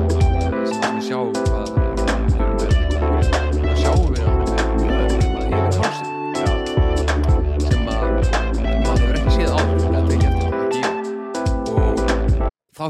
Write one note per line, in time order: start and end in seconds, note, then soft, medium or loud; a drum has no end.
0.00 0.50 E2 loud
0.00 2.67 A3 medium
0.00 0.50 C4 medium
0.00 5.17 C4 medium
0.00 0.50 E4 medium
0.00 0.49 G4 medium
0.00 2.67 G4 medium
0.00 0.50 B4 loud
0.10 cross-stick medium
0.10 shaker medium
0.21 0.44 G5 medium
0.21 kick loud
0.21 closed hi-hat medium
0.21 shaker medium
0.41 closed hi-hat soft
0.41 shaker soft
0.52 0.68 C4 medium
0.52 0.68 E4 medium
0.52 0.68 G4 medium
0.52 0.68 B4 loud
0.72 0.79 A5 medium
0.72 shaker medium
0.83 0.96 A5 medium
0.83 clap loud
0.83 closed hi-hat medium
0.83 shaker medium
1.03 shaker soft
1.34 1.75 C4 medium
1.34 1.75 E4 medium
1.34 1.75 G4 medium
1.34 1.75 B4 loud
1.34 closed hi-hat medium
1.34 shaker medium
1.45 kick medium
1.45 closed hi-hat medium
1.45 shaker medium
1.65 closed hi-hat medium
1.65 shaker soft
1.77 2.06 A1 loud
1.77 1.92 C4 medium
1.77 1.92 E4 medium
1.77 1.92 G4 medium
1.77 1.92 B4 medium
1.77 kick loud
1.97 2.14 C4 medium
1.97 2.14 E4 medium
1.97 2.14 G4 medium
1.97 2.14 B4 medium
1.97 closed hi-hat soft
1.97 shaker medium
2.08 2.38 A1 loud
2.08 clap loud
2.08 closed hi-hat medium
2.08 shaker medium
2.28 kick loud
2.28 shaker soft
2.39 2.69 G1 loud
2.39 2.62 C4 medium
2.39 2.63 E4 medium
2.39 2.63 G4 medium
2.39 2.62 A4 loud
2.59 shaker medium
2.70 3.63 D2 medium
2.70 7.67 D3 medium
2.70 7.67 F#4 medium
2.70 2.94 D5 medium
2.70 kick loud
2.70 closed hi-hat medium
2.70 shaker medium
2.91 closed hi-hat soft
2.91 shaker soft
3.02 3.18 C4 medium
3.02 3.18 E4 medium
3.02 3.18 F#4 medium
3.02 3.18 A4 loud
3.22 3.29 C5 medium
3.22 kick medium
3.22 shaker medium
3.33 3.46 C5 medium
3.33 clap loud
3.33 closed hi-hat medium
3.33 shaker medium
3.52 shaker soft
3.64 4.12 D2 loud
3.64 3.87 E5 medium
3.84 3.94 C4 medium
3.84 3.94 E4 medium
3.84 3.94 F#4 medium
3.84 3.94 A4 medium
3.84 closed hi-hat medium
3.84 closed hi-hat soft
3.84 shaker medium
3.93 kick loud
3.93 closed hi-hat soft
3.93 shaker medium
3.96 closed hi-hat medium
4.03 closed hi-hat soft
4.07 closed hi-hat soft
4.15 4.44 D2 loud
4.15 closed hi-hat medium
4.15 shaker soft
4.27 5.50 C4 loud
4.27 5.49 E4 medium
4.27 5.50 F#4 medium
4.27 5.49 A4 loud
4.27 kick loud
4.46 4.88 A1 loud
4.46 cross-stick soft
4.46 closed hi-hat soft
4.46 shaker medium
4.59 clap loud
4.59 closed hi-hat medium
4.59 shaker medium
4.78 shaker soft
4.90 5.50 A1 loud
4.90 5.13 D5 loud
5.09 cross-stick medium
5.09 shaker medium
5.20 7.68 D4 medium
5.20 5.44 F#5 medium
5.20 kick loud
5.20 closed hi-hat medium
5.20 shaker medium
5.41 closed hi-hat soft
5.41 shaker soft
5.52 5.82 F#2 loud
5.52 5.68 C4 medium
5.52 5.68 E4 medium
5.52 5.68 F#4 medium
5.52 5.68 A4 loud
5.72 shaker medium
5.83 6.31 A5 medium
5.83 clap loud
5.83 closed hi-hat medium
5.83 shaker medium
6.04 shaker soft
6.34 6.75 C4 medium
6.34 6.75 E4 medium
6.34 6.75 F#4 medium
6.34 6.75 A4 medium
6.34 6.43 E5 medium
6.34 cross-stick soft
6.34 closed hi-hat medium
6.34 shaker medium
6.46 6.97 D5 medium
6.46 kick medium
6.46 closed hi-hat medium
6.46 shaker medium
6.66 closed hi-hat medium
6.66 shaker soft
6.77 7.38 D2 loud
6.77 7.00 C4 medium
6.77 7.00 E4 medium
6.77 7.00 F#4 medium
6.77 7.00 A4 medium
6.77 kick loud
6.97 closed hi-hat soft
6.97 shaker medium
7.08 clap loud
7.08 closed hi-hat medium
7.08 shaker medium
7.28 7.38 C4 medium
7.28 7.38 E4 medium
7.28 7.38 F#4 medium
7.28 7.37 A4 medium
7.28 kick loud
7.28 shaker soft
7.39 7.69 D2 loud
7.60 closed hi-hat soft
7.60 shaker medium
7.70 8.63 A1 loud
7.70 12.50 A3 medium
7.70 12.50 C4 medium
7.70 12.50 G4 medium
7.70 7.94 D5 loud
7.70 kick loud
7.70 closed hi-hat medium
7.70 shaker medium
7.91 closed hi-hat soft
7.91 shaker soft
8.02 8.18 C4 medium
8.02 8.18 E4 medium
8.02 8.18 G4 medium
8.02 8.18 B4 loud
8.22 8.30 C5 medium
8.22 kick medium
8.22 shaker medium
8.34 8.47 C5 medium
8.34 clap loud
8.34 closed hi-hat medium
8.34 shaker medium
8.54 shaker soft
8.64 9.12 A1 loud
8.64 8.88 E5 medium
8.84 8.93 C4 medium
8.84 8.93 E4 medium
8.84 8.94 G4 medium
8.84 8.93 B4 medium
8.84 closed hi-hat soft
8.84 shaker medium
8.96 9.19 D5 loud
8.96 kick loud
8.96 closed hi-hat medium
8.96 shaker medium
9.15 9.44 A1 medium
9.15 closed hi-hat medium
9.15 shaker soft
9.27 10.50 C4 medium
9.27 10.49 E4 medium
9.27 10.49 G4 medium
9.27 10.49 B4 loud
9.27 kick loud
9.47 9.88 E2 loud
9.47 cross-stick soft
9.47 closed hi-hat soft
9.47 shaker medium
9.59 clap loud
9.59 closed hi-hat medium
9.59 shaker medium
9.79 shaker soft
9.90 10.50 E2 loud
10.10 cross-stick soft
10.10 shaker medium
10.21 10.44 G5 loud
10.21 kick loud
10.21 closed hi-hat medium
10.21 shaker medium
10.41 closed hi-hat soft
10.41 shaker soft
10.52 10.68 C4 medium
10.52 10.68 E4 medium
10.52 10.68 G4 medium
10.52 10.68 B4 loud
10.71 10.79 A5 medium
10.71 shaker medium
10.83 10.96 A5 medium
10.83 clap loud
10.83 closed hi-hat medium
10.83 shaker medium
11.04 shaker soft
11.35 11.75 C4 medium
11.35 11.75 E4 medium
11.35 11.75 G4 medium
11.35 11.75 B4 medium
11.35 closed hi-hat medium
11.35 shaker medium
11.46 kick medium
11.46 closed hi-hat medium
11.46 shaker medium
11.66 closed hi-hat medium
11.66 shaker soft
11.77 12.07 A1 loud
11.77 11.92 C4 medium
11.77 11.93 E4 medium
11.77 11.92 G4 medium
11.77 11.92 B4 medium
11.77 kick loud
11.97 12.14 C4 medium
11.97 12.14 E4 medium
11.97 12.14 G4 medium
11.97 12.14 B4 medium
11.97 closed hi-hat soft
11.97 shaker medium
12.08 12.38 A1 loud
12.08 clap loud
12.08 closed hi-hat medium
12.08 shaker medium
12.28 kick loud
12.28 shaker soft
12.39 12.50 G1 loud
12.39 12.50 C4 medium
12.39 12.50 E4 medium
12.39 12.50 G4 medium
12.39 12.50 A4 loud